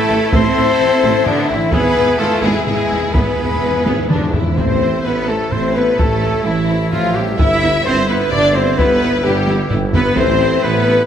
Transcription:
Already playing: cello section A3, woodwind section A3 E4 E5, trumpet E4, viola section E4, violin section A4, french horn section A4, flute A5
0.10 double bass section A1, tuba A1, viola section E3
0.33 tuba A1, double bass section A1, viola section A3, cello section C4, trumpet A4, french horn section C5, violin section C5, flute C6, taiko
0.56 tuba A1, double bass section A1, viola section A3
0.79 tuba A1, double bass section A1, viola section E3
1.02 tuba A1, double bass section A1, viola section A3
1.25 tuba A1, double bass section A1, cello section D3, viola section A3, trumpet B3, violin section D4, french horn section D4, flute D5, taiko low-mid
1.48 tuba A1, double bass section A1, viola section E3, cello section E3, trumpet C4, french horn section E4, violin section E4, flute E5
1.71 tuba G#1, double bass section G#1, viola section B3 E4, woodwind section B3, cello section B3, trumpet G#4, french horn section B4, violin section B4, flute B5, taiko
1.82 timpani E2
1.88 timpani E2
1.96 double bass section G#1, tuba G#1, timpani E2, viola section B3
2.03 timpani E2
2.10 timpani E2
2.18 double bass section G#1, tuba G#1, timpani E2, viola section G#3, cello section A3, trumpet F4, french horn section A4, violin section A4, flute A5
2.25 timpani E2
2.32 timpani E2
2.41 tuba G#1, double bass section G#1, timpani E2, cello section G#3, viola section B3, trumpet E4, french horn section G#4, violin section G#4, flute G#5
2.48 timpani E2
2.56 timpani E2
2.63 tuba G#1, double bass section G#1, timpani E2, trumpet E4, french horn section G#4, flute G#5, taiko low-mid
2.67 timpani E2, cello section G#3, viola section B3, violin section G#4
2.78 timpani E2
2.86 tuba G#1, timpani E2
2.91 double bass section G#1, timpani E2, viola section G#3
3.02 timpani E2
3.10 tuba G#1, timpani E2, trumpet G#4, french horn section B4, flute B5
3.14 double bass section G#1, timpani E2, cello section B3, viola section B3, violin section B4, taiko
3.25 timpani E2
3.32 timpani E2
3.38 tuba G#1, double bass section G#1, timpani E2, viola section B3
3.48 timpani E2
3.55 timpani E2
3.62 tuba G#1, double bass section G#1, timpani E2, viola section G#3
3.70 timpani E2
3.77 timpani E2
3.84 double bass section G#1, tuba G#1, timpani E2, viola section B3, taiko high
3.92 timpani E2
3.99 timpani E2
4.07 tuba G#1, double bass section G#1, timpani E2, cello section D3, viola section B3, french horn section D4, violin section D4, trumpet D4, taiko mid
4.15 timpani E2
4.22 timpani E2
4.31 timpani E2, cello section E3, viola section G#3, french horn section E4, violin section E4, trumpet E4, taiko low
4.35 tuba G#1, double bass section G#1, violin section E4
4.39 timpani E2
4.46 timpani E2
4.53 french horn section C5
4.57 tuba A1, double bass section A1, timpani A2, woodwind section A3 E4 E5, viola section C4 E4, cello section C4, violin section C5, trumpet C5, taiko
4.82 viola section C4 E4
5.01 cello section B3, french horn section B4, violin section B4
5.06 double bass section A1, tuba A1, viola section C4 E4, trumpet B4
5.26 cello section A3, viola section C4 E4, french horn section A4, violin section A4, trumpet A4
5.49 tuba A1, double bass section A1, viola section C4 E4, cello section C4, french horn section C5, trumpet C5, violin section C5, taiko low-mid
5.74 cello section B3, viola section C4 E4, french horn section B4, violin section B4, trumpet B4, taiko rim
5.97 tuba A1, double bass section A1, cello section A3, viola section C4 E4, french horn section A4, violin section A4, trumpet A4, taiko
6.22 viola section C4 E4
6.45 tuba A1, double bass section A1, cello section E3, viola section C4 E4, violin section E4, french horn section E4, trumpet E4
6.70 viola section C4 E4
6.92 tuba A1, double bass section A1, cello section F3, viola section C4 E4, french horn section F4, violin section F4, trumpet F4, taiko low-mid
7.15 cello section G3, viola section C4 E4, violin section G4, trumpet G4, french horn section G4
7.38 tuba G1, double bass section G1, woodwind section B3, viola section B3 E4, cello section E4, violin section E5, trumpet E5, french horn section E5, taiko
7.62 viola section B3 E4
7.84 tuba G1, double bass section G1, viola section B3 E4, cello section C4, french horn section C5, trumpet C5, violin section C5
8.07 viola section B3 E4, cello section B3, french horn section B4, trumpet B4, violin section B4
8.31 tuba G1, double bass section G1, viola section B3 E4, cello section D4, french horn section D5, violin section D5, trumpet D5, taiko low-mid
8.54 viola section B3 E4, cello section C4, french horn section C5, violin section C5, trumpet C5
8.76 tuba G1, double bass section G1, viola section B3 E4, cello section B3, french horn section B4, violin section B4, trumpet B4, taiko
9.02 viola section B3 E4
9.23 tuba G1, double bass section G1, cello section G3, viola section B3 E4, french horn section G4, trumpet G4, violin section G4
9.48 viola section B3 E4, taiko high
9.70 tuba G1, double bass section G1, viola section B3 E4, taiko low-mid
9.92 cello section B3, viola section B3 E4, french horn section B4, violin section B4, trumpet B4, taiko low
10.16 tuba A1, double bass section A1, timpani A2, woodwind section A3 E4 E5, viola section A3 E4, cello section C4, french horn section C5, violin section C5, trumpet C5, taiko
10.42 viola section A3 E4
10.61 tuba A1, double bass section A1, cello section B3, french horn section B4, trumpet B4, violin section B4
10.66 viola section A3 E4
10.88 viola section A3 E4

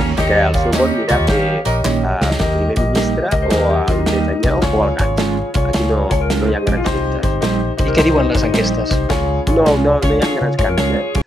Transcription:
0.00 fingered electric bass D#2, clean electric guitar D#3 A#3 C#4 G4, upright piano C#5 A#5
0.17 fingered electric bass D#2, upright piano D#3 G4 C#5 D#5, saxophone section C#4 D#4 G4, kick, snare, closed hi-hat, tambourine
0.53 saxophone section A#3 C#4 F4, upright piano G4 C#5 F5, kick, closed hi-hat, tambourine
0.71 clean electric guitar D#3 A#3 C#4 G4, saxophone section C#4 D#4 G4, upright piano G4 C#5 D#5, snare, clap, closed hi-hat, tambourine
1.07 fingered electric bass C#2, saxophone section A#3 C#4 F4, upright piano G4 C#5 D#5, closed hi-hat, tambourine
1.19 fingered electric bass D#2
1.27 fingered electric bass D#3, saxophone section C#4 D#4 G4, upright piano G4 C#5 F5, kick, snare, closed hi-hat, tambourine
1.64 fingered electric bass A#1, saxophone section D#4 G4 A#4, upright piano G4 C#5 D#5, closed hi-hat, tambourine
1.84 fingered electric bass A#1, clean electric guitar D#3 A#3 C#4 G4, upright piano G4 C#5 D#5, snare, clap, tambourine
2.21 fingered electric bass C#2, upright piano G4 C#5 D#5, snare, tambourine
2.31 snare
2.39 fingered electric bass D#2, upright piano D#3 G4 A#4 D#5, kick, snare, closed hi-hat
2.76 fingered electric bass A#1, upright piano G4 A#4 D#5, kick, closed hi-hat
2.95 clean electric guitar G3 A#3 D#4 G4, upright piano G4 A#4 D#5, snare, closed hi-hat
3.31 fingered electric bass C#2, upright piano G4 A#4 D#5, clean electric guitar D#5, kick, closed hi-hat
3.42 clean electric guitar C5
3.50 fingered electric bass D#2, upright piano G4 A#4 D#5, clean electric guitar A#4, snare, closed hi-hat
3.70 clean electric guitar G4
3.86 fingered electric bass D#2, clean electric guitar F4, upright piano G4 A#4 D#5, kick, closed hi-hat
3.98 clean electric guitar D#4
4.06 clean electric guitar G3 A#3 D#4 G4, upright piano G4 A#4 D#5, snare, closed hi-hat
4.43 fingered electric bass C2, upright piano G4 A#4 D#5, kick, snare, closed hi-hat
4.61 fingered electric bass C#2, upright piano C#3 F4 G#4 C#5, kick, snare, closed hi-hat
4.98 fingered electric bass G#1, upright piano F4 G#4 C#5, kick, closed hi-hat
5.17 clean electric guitar G#3 C#4 F4 G#4, upright piano F4 G#4 C#5, snare, closed hi-hat
5.54 fingered electric bass C2, upright piano F4 G#4 C#5, kick, closed hi-hat
5.73 fingered electric bass C#2, upright piano F4 G#4 C#5, snare, closed hi-hat
6.09 fingered electric bass C#2, upright piano F4 G#4 C#5, clean electric guitar C#5, kick, closed hi-hat
6.21 clean electric guitar A#4
6.30 clean electric guitar G#3 C#4 F4 G#4, snare, closed hi-hat
6.48 upright piano D#4 C5, clean electric guitar G#4
6.66 fingered electric bass A#1, clean electric guitar G#3 C#4 F4 G4 G#4, upright piano G4 D#5, kick, closed hi-hat
6.76 clean electric guitar F4, upright piano G#4 F5
6.84 fingered electric bass C2, upright piano C3 D#4 G4 C5, kick, snare, closed hi-hat
7.21 fingered electric bass G1, upright piano D#4 G4 C5, kick, closed hi-hat
7.41 fingered electric bass A#1, clean electric guitar G3 C4 D#4 G4, upright piano D#4 G4 C5, snare, closed hi-hat
7.77 fingered electric bass C2, upright piano D#4 G4 C5, kick, closed hi-hat
7.88 clean electric guitar A#4
7.96 fingered electric bass C2, upright piano D#4 G4 C5, clean electric guitar G4, snare, closed hi-hat
8.16 clean electric guitar D#4
8.33 fingered electric bass G1, upright piano D#4 G4 C5, kick, closed hi-hat
8.52 fingered electric bass A#1, clean electric guitar G3 C4 D#4 G4, upright piano D#4 G4 C5, snare, closed hi-hat
8.89 fingered electric bass C2, upright piano D#4 G4 C5, kick, snare, closed hi-hat
9.09 fingered electric bass C#2, upright piano C#3 F4 G#4 C#5, kick, snare, closed hi-hat
9.46 fingered electric bass G#1, upright piano F4 G#4 C#5, kick, closed hi-hat
9.65 fingered electric bass C2, clean electric guitar G#3 C#4 F4 G#4, upright piano F4 G#4 C#5, snare, closed hi-hat
10.01 fingered electric bass C#2, upright piano F4 G#4 C#5, saxophone section F4 G#4 C#5, kick, closed hi-hat
10.21 upright piano F4 G#4 C#5, saxophone section F4 G#4 C#5, snare, closed hi-hat
10.41 fingered electric bass C#3
10.58 fingered electric bass G#2, upright piano F4 G#4 C#5, saxophone section F4 G#4 C#5, clean electric guitar C#5, kick, closed hi-hat
10.68 fingered electric bass F2, clean electric guitar A#4
10.77 fingered electric bass C#2, clean electric guitar G#3 C#4 F4 G#4, upright piano F4 G#4 C#5, saxophone section F4 G#4 C#5, snare, closed hi-hat
10.96 clean electric guitar G#4
11.14 fingered electric bass C2, clean electric guitar G#3 C#4 F4 G4 G#4, upright piano F4 G#4 C#5, kick, snare, closed hi-hat

